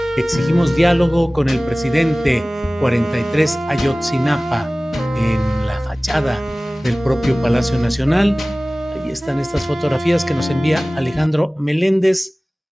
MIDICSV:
0, 0, Header, 1, 5, 480
1, 0, Start_track
1, 0, Key_signature, -4, "minor"
1, 0, Tempo, 1151631
1, 1096, Time_signature, 4, 2, 24, 8
1, 3495, Tempo, 1181102
1, 4665, End_track
2, 0, Start_track
2, 0, Title_t, "Hollow-body jazz guitar"
2, 0, Program_c, 0, 26
2, 0, Note_on_c, 0, 53, 40
2, 0, Note_on_c, 0, 58, 38
2, 0, Note_on_c, 0, 61, 41
2, 134, Note_off_c, 0, 53, 0
2, 136, Note_on_c, 0, 52, 42
2, 137, Note_off_c, 0, 58, 0
2, 138, Note_off_c, 0, 61, 0
2, 145, Note_on_c, 0, 58, 42
2, 156, Note_on_c, 0, 61, 42
2, 1096, Note_off_c, 0, 52, 0
2, 1101, Note_off_c, 0, 58, 0
2, 1106, Note_off_c, 0, 61, 0
2, 1583, Note_on_c, 0, 58, 41
2, 1586, Note_on_c, 0, 63, 43
2, 1587, Note_on_c, 0, 68, 45
2, 2048, Note_off_c, 0, 58, 0
2, 2053, Note_on_c, 0, 58, 37
2, 2055, Note_off_c, 0, 63, 0
2, 2059, Note_off_c, 0, 68, 0
2, 2060, Note_on_c, 0, 63, 37
2, 2064, Note_on_c, 0, 68, 36
2, 3010, Note_off_c, 0, 58, 0
2, 3014, Note_off_c, 0, 63, 0
2, 3014, Note_on_c, 0, 54, 38
2, 3015, Note_on_c, 0, 58, 44
2, 3017, Note_off_c, 0, 68, 0
2, 3019, Note_on_c, 0, 63, 37
2, 3971, Note_off_c, 0, 54, 0
2, 3972, Note_off_c, 0, 58, 0
2, 3974, Note_off_c, 0, 63, 0
2, 4304, Note_on_c, 0, 53, 39
2, 4308, Note_on_c, 0, 61, 41
2, 4309, Note_on_c, 0, 63, 43
2, 4310, Note_on_c, 0, 69, 44
2, 4665, Note_off_c, 0, 53, 0
2, 4665, Note_off_c, 0, 61, 0
2, 4665, Note_off_c, 0, 63, 0
2, 4665, Note_off_c, 0, 69, 0
2, 4665, End_track
3, 0, Start_track
3, 0, Title_t, "Tenor saxophone"
3, 0, Program_c, 1, 66
3, 0, Note_on_c, 1, 70, 87
3, 555, Note_off_c, 1, 70, 0
3, 621, Note_on_c, 1, 56, 54
3, 638, Note_on_c, 1, 58, 82
3, 644, Note_off_c, 1, 56, 0
3, 965, Note_on_c, 1, 56, 81
3, 971, Note_off_c, 1, 58, 0
3, 1443, Note_on_c, 1, 65, 85
3, 1450, Note_off_c, 1, 56, 0
3, 1927, Note_on_c, 1, 63, 78
3, 1933, Note_off_c, 1, 65, 0
3, 2077, Note_on_c, 1, 60, 78
3, 2083, Note_off_c, 1, 63, 0
3, 2472, Note_off_c, 1, 60, 0
3, 2551, Note_on_c, 1, 56, 71
3, 2850, Note_off_c, 1, 56, 0
3, 2876, Note_on_c, 1, 58, 74
3, 3332, Note_off_c, 1, 58, 0
3, 3362, Note_on_c, 1, 63, 80
3, 3811, Note_off_c, 1, 63, 0
3, 3833, Note_on_c, 1, 65, 78
3, 4665, Note_off_c, 1, 65, 0
3, 4665, End_track
4, 0, Start_track
4, 0, Title_t, "Upright bass"
4, 0, Program_c, 2, 32
4, 0, Note_on_c, 2, 31, 69
4, 119, Note_off_c, 2, 31, 0
4, 135, Note_on_c, 2, 36, 67
4, 925, Note_off_c, 2, 36, 0
4, 944, Note_on_c, 2, 40, 61
4, 1086, Note_off_c, 2, 40, 0
4, 1098, Note_on_c, 2, 41, 69
4, 1558, Note_off_c, 2, 41, 0
4, 1578, Note_on_c, 2, 40, 59
4, 2038, Note_off_c, 2, 40, 0
4, 2058, Note_on_c, 2, 36, 74
4, 2677, Note_off_c, 2, 36, 0
4, 2699, Note_on_c, 2, 39, 52
4, 2844, Note_off_c, 2, 39, 0
4, 2860, Note_on_c, 2, 35, 58
4, 3005, Note_off_c, 2, 35, 0
4, 3017, Note_on_c, 2, 36, 69
4, 3957, Note_off_c, 2, 36, 0
4, 3972, Note_on_c, 2, 41, 67
4, 4599, Note_off_c, 2, 41, 0
4, 4616, Note_on_c, 2, 39, 50
4, 4665, Note_off_c, 2, 39, 0
4, 4665, End_track
5, 0, Start_track
5, 0, Title_t, "Drums"
5, 139, Note_on_c, 9, 25, 30
5, 616, Note_off_c, 9, 25, 0
5, 616, Note_on_c, 9, 25, 28
5, 616, Note_on_c, 9, 38, 36
5, 616, Note_on_c, 9, 44, 50
5, 658, Note_off_c, 9, 38, 0
5, 658, Note_off_c, 9, 44, 0
5, 1097, Note_off_c, 9, 25, 0
5, 1097, Note_on_c, 9, 25, 33
5, 1574, Note_off_c, 9, 25, 0
5, 1574, Note_on_c, 9, 25, 31
5, 1574, Note_on_c, 9, 38, 39
5, 1574, Note_on_c, 9, 44, 41
5, 1616, Note_off_c, 9, 38, 0
5, 1616, Note_off_c, 9, 44, 0
5, 2054, Note_off_c, 9, 25, 0
5, 2054, Note_on_c, 9, 25, 36
5, 2054, Note_on_c, 9, 38, 23
5, 2096, Note_off_c, 9, 38, 0
5, 2533, Note_off_c, 9, 25, 0
5, 2533, Note_on_c, 9, 25, 31
5, 2533, Note_on_c, 9, 38, 37
5, 2533, Note_on_c, 9, 44, 48
5, 2574, Note_off_c, 9, 38, 0
5, 2574, Note_off_c, 9, 44, 0
5, 2852, Note_on_c, 9, 38, 24
5, 2893, Note_off_c, 9, 38, 0
5, 3012, Note_off_c, 9, 25, 0
5, 3012, Note_on_c, 9, 25, 32
5, 3012, Note_on_c, 9, 38, 24
5, 3053, Note_off_c, 9, 38, 0
5, 3494, Note_off_c, 9, 25, 0
5, 3494, Note_on_c, 9, 25, 28
5, 3494, Note_on_c, 9, 38, 38
5, 3494, Note_on_c, 9, 44, 45
5, 3535, Note_off_c, 9, 38, 0
5, 3535, Note_off_c, 9, 44, 0
5, 3972, Note_off_c, 9, 25, 0
5, 3972, Note_on_c, 9, 25, 33
5, 3972, Note_on_c, 9, 38, 24
5, 4013, Note_off_c, 9, 38, 0
5, 4458, Note_off_c, 9, 25, 0
5, 4458, Note_on_c, 9, 25, 31
5, 4458, Note_on_c, 9, 38, 39
5, 4458, Note_on_c, 9, 44, 48
5, 4498, Note_off_c, 9, 38, 0
5, 4498, Note_off_c, 9, 44, 0
5, 4665, Note_off_c, 9, 25, 0
5, 4665, End_track
0, 0, End_of_file